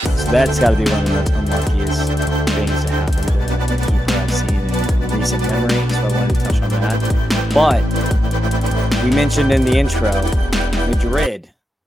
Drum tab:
CC |x-------------------------------|--------------------------------|--------------------------------|--------------------------------|
HH |x---x---x-xxx---x---x---x---xxxx|x---x---x-xxx---x---x---x---xxxx|x---x---x-xxx---x---x---x---xxxx|x---x---x-xxx---x---x---x---xxxx|
SD |----------------o---o-----------|----------------o---o-----------|----------------o---o-----------|----------------o---o-----------|
BD |o-----------o-----------o-------|o---------------------------o---|o-----------o-----------o-------|o---------------------------o---|

CC |--------------------------------|--------------------------------|--------------------------------|
HH |x---x---x-xxx---x---x---x---xxxx|x---x---x-xxx---x---x---x---xxxx|x---x---x-xxx---x---x---x---xxx-|
SD |----------------o---o-----------|----------------o---o-----------|----------------o---o-----------|
BD |o-----------o-----------o-------|o---------------------------o---|o-----------o-----------o-------|